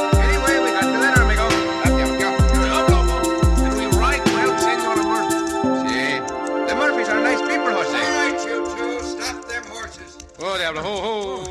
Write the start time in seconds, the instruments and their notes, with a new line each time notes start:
Already playing: ambient pad G4 A#5, synth texture E6
0.13 steel pan G4, ambient pad C5 E5, kick, cabasa
0.33 cabasa
0.47 steel pan E4, cabasa
0.67 cabasa
0.81 steel pan C4, cabasa
1.02 cabasa
1.16 steel pan G4, kick, cabasa
1.36 cabasa
1.50 steel pan E4, snare, cabasa
1.85 steel pan C4, kick, cabasa
2.05 cabasa
2.19 steel pan G4, cabasa
2.39 kick, cabasa
2.53 steel pan C4, cabasa
2.74 cabasa
2.88 steel pan F4, ambient pad G4 A5, kick, cabasa
3.08 cabasa
3.23 steel pan E4, cabasa
3.43 kick, cabasa
3.57 steel pan C4, cabasa
3.77 cabasa
3.92 steel pan F4, kick, cabasa
4.12 cabasa
4.26 steel pan E4, snare, cabasa
4.46 cabasa
4.61 steel pan F4, cabasa
4.80 cabasa
4.96 steel pan E4, cabasa
5.15 cabasa
5.29 steel pan E4, cabasa
5.49 cabasa
5.64 steel pan C4, ambient pad D4 F4 A4 C5 F5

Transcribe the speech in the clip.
Anyway, we got the letter, amigo. Up, Diablo, go. Up, Loco. And we ride to help Senora Murphy. See, the Murphys are nice people, Jose. All right, you two, stop them horses. Oh, Diablo, ho, ho.